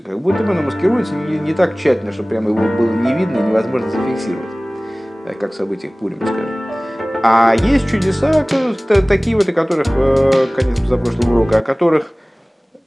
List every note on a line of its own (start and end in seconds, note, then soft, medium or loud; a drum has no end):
0.29 1.62 G2 medium
0.29 1.63 A#3 medium
0.29 1.64 D4 medium
0.34 1.64 E4 medium
0.34 1.65 A4 medium
2.57 3.57 G2 medium
2.57 3.58 A#3 medium
2.57 3.58 D4 medium
2.57 3.59 E4 medium
2.62 3.06 A#4 medium
3.05 3.33 C5 medium
3.05 3.33 E5 medium
3.34 3.78 A#4 medium
3.34 3.77 D5 medium
3.80 3.97 G4 soft
3.80 4.23 A#4 medium
3.93 5.26 A3 medium
3.93 5.27 C4 medium
3.93 5.28 E4 medium
3.98 5.29 G4 medium
6.21 7.21 A3 medium
6.21 7.22 C4 medium
6.21 6.69 E4 medium
6.26 6.70 A4 medium
6.69 6.97 D5 medium
6.99 7.13 A4 medium
6.99 7.13 C5 medium
7.14 7.42 A4 medium
7.44 7.59 E4 medium
7.44 7.87 G4 medium
7.57 8.39 G1 medium
7.57 8.90 A#3 medium
7.57 8.91 D4 medium
7.57 8.92 E4 medium
7.57 kick loud
7.57 closed hi-hat medium
7.63 8.93 A4 medium
7.89 closed hi-hat soft
8.02 closed hi-hat medium
8.33 closed hi-hat soft
8.49 snare loud
8.49 closed hi-hat medium
8.78 closed hi-hat soft
8.95 9.36 E1 medium
8.95 kick medium
8.95 closed hi-hat medium
9.23 closed hi-hat medium
9.41 closed hi-hat medium
9.71 closed hi-hat soft
9.85 10.27 G1 medium
9.85 10.85 A#3 medium
9.85 10.86 D4 medium
9.85 10.87 E4 medium
9.85 kick medium
9.85 closed hi-hat medium
9.90 10.88 G4 medium
10.16 closed hi-hat soft
10.32 snare medium
10.32 closed hi-hat medium
10.60 kick medium
10.60 closed hi-hat soft
10.76 11.18 A#1 medium
10.76 kick medium
10.76 closed hi-hat medium
11.05 closed hi-hat soft
11.21 11.61 A1 medium
11.21 11.61 A3 medium
11.21 11.61 C4 medium
11.21 11.61 E4 medium
11.21 kick loud
11.21 closed hi-hat medium
11.26 11.61 G4 medium
11.53 closed hi-hat soft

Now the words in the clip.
Как будто бы оно маскируется не, не так тщательно, чтобы прямо его было не видно и невозможно зафиксировать, э, как в событиях Пурима, скажем. А есть чудеса, такие вот, о которых, конец позапрошлого урока, о которых